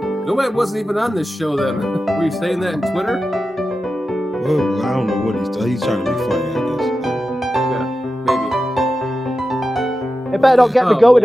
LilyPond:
<<
  \new Staff \with { instrumentName = "Grand piano" } { \time 3/4 \key g \major \tempo 4 = 121 a'4 g'4. r8 | d''16 c''16 <d' b'>8 <g' e''>8 <g' d''>4 e''16 g''16 | fis''16 d''16 <g' e''>8 d''16 c''16 <d' b'>8 <d' a'>8 b'16 c''16 | <d' b'>8 <b g'>8 <g' c''>8 <d' b'>4 <e' c''>8 |
d''16 b'16 <e' c''>8 <d' b'>8 <c' a'>8 <b' g''>8. g''16 | <c'' a''>4. <e'' c'''>8 <d'' b''>8 <c'' a''>8~ | <c'' a''>8. b''16 a''16 g''16 <a' fis''>8 r4 | }
  \new Staff \with { instrumentName = "Grand piano" } { \clef bass \time 3/4 \key g \major <g b d'>4 d4 g,4 | g,8 g8 g,8 g8 g,8 g8 | fis8 fis'8 fis8 fis'8 fis8 fis'8 | g,8 g8 g,8 g8 g,8 g8 |
b,8 b8 b,8 b8 b,8 b8 | c8 c'8 c8 c'8 c8 c'8 | c8 c'8 c8 c'8 c8 c'8 | }
>>